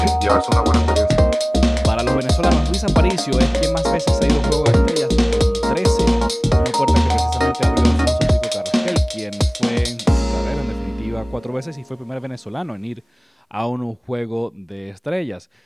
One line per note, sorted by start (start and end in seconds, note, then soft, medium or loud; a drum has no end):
0.00 0.39 D#2 medium
0.07 0.16 F#5 medium
0.07 closed hi-hat medium
0.07 tambourine medium
0.21 closed hi-hat medium
0.21 tambourine soft
0.29 0.40 C#4 loud
0.29 0.40 D#4 medium
0.29 0.40 F#4 medium
0.29 0.40 A#4 medium
0.29 0.40 D#5 loud
0.29 tambourine soft
0.44 closed hi-hat soft
0.44 tambourine soft
0.52 0.85 C#4 medium
0.52 0.85 D#4 medium
0.52 0.85 F#4 medium
0.52 0.85 A#4 medium
0.52 0.85 D#5 medium
0.52 kick loud
0.52 closed hi-hat loud
0.52 tambourine medium
0.66 1.05 D#2 loud
0.66 closed hi-hat medium
0.66 tambourine soft
0.74 snare loud
0.74 tambourine soft
0.88 0.94 C#4 medium
0.88 0.94 D#4 medium
0.88 0.94 F#4 medium
0.88 0.94 A#4 medium
0.88 0.94 D#5 medium
0.88 closed hi-hat soft
0.88 tambourine soft
0.96 1.11 D#5 medium
0.96 closed hi-hat medium
0.96 tambourine medium
1.10 1.17 D#1 loud
1.10 finger snap medium
1.10 closed hi-hat medium
1.10 tambourine soft
1.18 1.29 C2 loud
1.18 1.34 A#3 loud
1.18 1.34 C4 medium
1.18 1.34 D#4 medium
1.18 1.34 G4 medium
1.18 1.34 C5 loud
1.18 1.33 D#5 medium
1.18 kick loud
1.18 tambourine soft
1.33 finger snap medium
1.33 closed hi-hat medium
1.33 tambourine soft
1.41 closed hi-hat loud
1.41 tambourine medium
1.54 2.16 C2 medium
1.54 1.63 F5 medium
1.54 closed hi-hat medium
1.54 tambourine soft
1.63 snare loud
1.63 tambourine soft
1.77 finger snap medium
1.77 closed hi-hat medium
1.77 tambourine soft
1.85 kick loud
1.85 closed hi-hat medium
1.85 tambourine medium
1.99 closed hi-hat medium
1.99 tambourine soft
2.07 2.18 A#3 loud
2.07 2.18 C4 medium
2.07 2.18 D#4 medium
2.07 2.18 G4 medium
2.07 2.18 C5 loud
2.07 tambourine soft
2.21 closed hi-hat soft
2.21 tambourine soft
2.29 2.38 F5 medium
2.29 kick loud
2.29 closed hi-hat loud
2.29 tambourine medium
2.43 2.83 C2 loud
2.43 2.54 A#3 medium
2.43 2.54 C4 medium
2.43 2.54 D#4 medium
2.43 2.54 G4 medium
2.43 2.54 C5 loud
2.43 2.49 F5 medium
2.43 closed hi-hat medium
2.43 tambourine soft
2.52 snare loud
2.52 tambourine soft
2.66 closed hi-hat soft
2.66 tambourine soft
2.74 closed hi-hat medium
2.74 tambourine medium
2.88 2.94 G1 loud
2.88 closed hi-hat medium
2.88 tambourine soft
2.96 3.07 A#1 loud
2.96 3.12 G#3 loud
2.96 3.12 A#3 medium
2.96 3.12 C#4 medium
2.96 3.12 F4 medium
2.96 3.12 A#4 loud
2.96 kick loud
2.96 tambourine soft
3.10 finger snap medium
3.10 closed hi-hat medium
3.10 tambourine soft
3.18 3.33 F5 medium
3.18 closed hi-hat loud
3.18 tambourine medium
3.32 3.94 A#1 medium
3.32 closed hi-hat medium
3.32 tambourine soft
3.41 snare loud
3.41 tambourine soft
3.54 3.60 C#5 medium
3.54 finger snap medium
3.54 closed hi-hat medium
3.54 tambourine soft
3.62 3.72 C#5 medium
3.62 closed hi-hat medium
3.62 tambourine medium
3.77 closed hi-hat medium
3.77 tambourine soft
3.85 3.95 G#3 loud
3.85 3.95 A#3 medium
3.85 3.95 C#4 medium
3.85 3.95 F4 medium
3.85 3.95 A#4 loud
3.85 tambourine soft
3.99 closed hi-hat soft
3.99 tambourine soft
4.07 4.40 G#3 medium
4.07 4.40 A#3 medium
4.07 4.40 C#4 medium
4.07 4.40 F4 medium
4.07 4.40 A#4 medium
4.07 kick loud
4.07 closed hi-hat loud
4.07 tambourine medium
4.21 4.61 A#1 loud
4.21 closed hi-hat medium
4.21 tambourine soft
4.29 snare loud
4.29 tambourine soft
4.44 4.50 G#3 medium
4.44 4.50 A#3 medium
4.44 4.50 C#4 medium
4.44 4.50 F4 medium
4.44 4.50 A#4 medium
4.44 closed hi-hat soft
4.44 tambourine soft
4.51 4.66 A#4 medium
4.51 closed hi-hat medium
4.51 tambourine medium
4.66 4.72 A#2 loud
4.66 finger snap medium
4.66 closed hi-hat medium
4.66 tambourine soft
4.74 4.85 A#1 loud
4.74 4.89 G#3 loud
4.74 4.89 A#3 medium
4.74 4.89 C#4 medium
4.74 4.89 F4 medium
4.74 4.88 A#4 medium
4.74 4.89 A#4 loud
4.74 kick loud
4.74 tambourine soft
4.88 finger snap medium
4.88 closed hi-hat medium
4.88 tambourine soft
4.96 5.11 A#4 medium
4.96 closed hi-hat loud
4.96 tambourine medium
5.10 5.72 A#1 medium
5.10 closed hi-hat medium
5.10 tambourine soft
5.18 snare loud
5.18 tambourine soft
5.32 5.38 A#4 medium
5.32 finger snap medium
5.32 closed hi-hat medium
5.32 tambourine soft
5.40 5.49 A#4 medium
5.40 kick loud
5.40 closed hi-hat medium
5.40 tambourine medium
5.55 closed hi-hat medium
5.55 tambourine soft
5.63 5.73 G#3 loud
5.63 5.73 A#3 medium
5.63 5.73 C#4 medium
5.63 5.73 F4 medium
5.63 5.73 A#4 loud
5.63 tambourine soft
5.77 closed hi-hat soft
5.77 tambourine soft
5.85 6.18 G#3 medium
5.85 6.18 A#3 medium
5.85 6.18 C#4 medium
5.85 6.18 F4 medium
5.85 5.94 A#4 medium
5.85 6.18 A#4 medium
5.85 kick loud
5.85 closed hi-hat loud
5.85 tambourine medium
5.99 6.27 A#1 loud
5.99 6.04 A#4 medium
5.99 closed hi-hat medium
5.99 tambourine soft
6.07 snare loud
6.07 tambourine soft
6.21 6.27 G#3 medium
6.21 6.27 A#3 medium
6.21 6.27 C#4 medium
6.21 6.27 F4 medium
6.21 6.27 A#4 medium
6.21 closed hi-hat soft
6.21 tambourine soft
6.30 closed hi-hat loud
6.30 tambourine medium
6.44 6.50 D#1 loud
6.44 closed hi-hat medium
6.44 tambourine soft
6.52 6.63 D#2 loud
6.52 6.67 C#4 medium
6.52 6.67 D#4 medium
6.52 6.67 F#4 medium
6.52 6.67 A#4 medium
6.52 6.67 D#5 loud
6.52 kick loud
6.52 tambourine soft
6.66 finger snap medium
6.66 closed hi-hat medium
6.66 tambourine soft
6.74 6.88 A#5 medium
6.74 closed hi-hat loud
6.74 tambourine medium
6.88 7.50 D#2 medium
6.88 closed hi-hat medium
6.88 tambourine soft
6.96 snare loud
6.96 tambourine soft
7.10 7.15 F#5 medium
7.10 finger snap medium
7.10 closed hi-hat medium
7.10 tambourine soft
7.18 7.27 F#5 medium
7.18 closed hi-hat loud
7.18 tambourine medium
7.33 closed hi-hat medium
7.33 tambourine soft
7.41 7.51 C#4 loud
7.41 7.51 D#4 medium
7.41 7.51 F#4 medium
7.41 7.51 A#4 medium
7.41 7.51 D#5 loud
7.41 tambourine soft
7.55 closed hi-hat soft
7.55 tambourine soft
7.63 7.96 C#4 medium
7.63 7.96 D#4 medium
7.63 7.96 F#4 medium
7.63 7.96 A#4 medium
7.63 7.96 D#5 medium
7.63 kick loud
7.63 closed hi-hat loud
7.63 tambourine medium
7.77 8.16 D#2 loud
7.77 closed hi-hat medium
7.77 tambourine soft
7.85 snare loud
7.85 tambourine soft
7.99 8.05 C#4 medium
7.99 8.05 D#4 medium
7.99 8.05 F#4 medium
7.99 8.05 A#4 medium
7.99 8.05 D#5 medium
7.99 closed hi-hat soft
7.99 tambourine soft
8.07 8.22 D#5 medium
8.07 closed hi-hat loud
8.07 tambourine medium
8.21 8.28 D#1 loud
8.21 finger snap medium
8.21 closed hi-hat medium
8.21 tambourine soft
8.29 kick loud
8.29 tambourine soft
8.44 finger snap medium
8.44 closed hi-hat medium
8.44 tambourine soft
8.52 closed hi-hat loud
8.52 tambourine medium
8.66 closed hi-hat medium
8.66 tambourine soft
8.74 snare loud
8.74 tambourine soft
8.88 finger snap medium
8.88 closed hi-hat medium
8.88 tambourine soft
8.96 kick loud
8.96 closed hi-hat loud
8.96 tambourine medium
9.10 closed hi-hat medium
9.10 tambourine soft
9.19 tambourine soft
9.33 closed hi-hat soft
9.33 tambourine soft
9.41 kick loud
9.41 closed hi-hat loud
9.41 tambourine medium
9.55 closed hi-hat medium
9.55 tambourine soft
9.63 snare loud
9.63 tambourine soft
9.77 kick medium
9.77 closed hi-hat soft
9.77 tambourine soft
9.85 closed hi-hat loud
9.85 tambourine medium
9.99 closed hi-hat medium
9.99 tambourine soft
10.07 11.37 A#1 loud
10.07 13.40 G#3 medium
10.07 13.40 A#3 medium
10.07 13.40 C#4 medium
10.07 13.40 F4 medium
10.07 13.40 A#4 loud
10.07 kick loud
10.07 crash medium